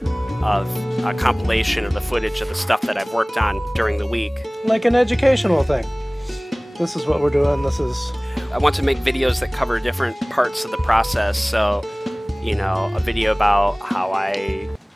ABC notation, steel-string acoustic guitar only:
X:1
M:4/4
L:1/8
Q:1/4=130
K:F#m
V:1 name="Steel-string acoustic guitar"
B B2 A2 G F ^E | F A2 G G A B2 | c c2 A2 G F ^E | F A2 F F G A2 |
B B2 A2 G F ^E | F A2 G G A B2 | c c2 A2 G F ^E | F A2 F F G A2 |]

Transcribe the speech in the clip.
of a compilation of the footage of the stuff that I've worked on during the week. Like an educational thing. This is what we're doing. This is. I want to make videos that cover different parts of the process. So, you know, a video about how I